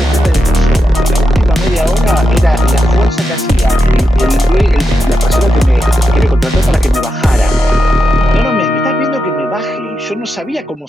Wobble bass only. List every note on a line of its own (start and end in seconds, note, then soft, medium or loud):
0.00 0.33 C#2 medium
0.75 1.34 D#1 loud
1.36 1.65 D#1 medium
1.76 2.06 D#1 loud
2.08 2.87 A#1 medium
2.89 3.07 A#1 loud
3.99 4.59 D#1 loud
4.60 4.90 D#1 loud
5.01 5.30 D#1 loud
5.32 6.11 A#1 loud
6.13 6.31 A#1 loud
6.74 6.92 D#1 loud
7.24 8.41 D#1 loud